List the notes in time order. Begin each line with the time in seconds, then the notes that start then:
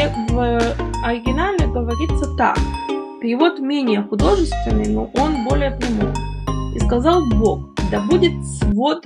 Already playing: G#1 A#3 D#4 F4 G5
0.14 G#5
0.28 A#1 A#3 D#4 F4, kick, closed hi-hat
0.61 cross-stick, snare
0.79 G#1 A#3 D#4 F4, cross-stick
0.94 A#5, closed hi-hat
1.26 A#1 A#3 D#4 F4 C6
1.58 D#2 C#4 D#4 G4, kick, closed hi-hat
1.91 C#6
2.09 C#4 D#4 G4, kick
2.24 closed hi-hat
2.56 C#2 C#4 D#4 G4 A#5, kick, cross-stick, snare
2.74 A#5
2.89 C#4 D#4 G4
3.40 C#4 D#4 G4
3.87 C#4 D#4 G4
4.19 G#1 G#3 C4 G4, kick, closed hi-hat, crash
4.52 F5
4.70 G#1 G#3 C4 G4, kick
4.84 closed hi-hat
5.17 A#1 G#3 C4 G4 G5, cross-stick, snare
5.35 G#5
5.50 G#1 G#3 C4 G4, kick, closed hi-hat
5.82 cross-stick, snare
6.01 G1 G#3 C4 G4, cross-stick
6.15 A#5, closed hi-hat
6.47 G#1 G#3 C4 G4 C6
6.80 C#2 G#3 C#4 F4, kick, closed hi-hat
7.13 C#6
7.31 C#2 G#3 C#4 F4, kick
7.45 closed hi-hat
7.78 D#2 G#3 C#4 F4 A#5, kick, cross-stick, snare
7.96 C6
8.10 C#2 G#3 C#4 F4, closed hi-hat
8.61 C2 G#3 C#4 F4, kick, cross-stick